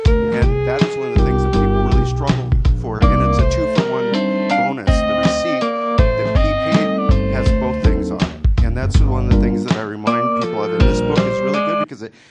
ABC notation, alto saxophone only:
X:1
M:4/4
L:1/16
Q:"Swing 16ths" 1/4=81
K:Gm
V:1 name="Alto saxophone"
B2 _A4 G8 z2 | d2 c2 B2 c2 f2 e4 d2 | c2 e3 d c6 z4 | z6 d2 A2 B2 c2 d2 |]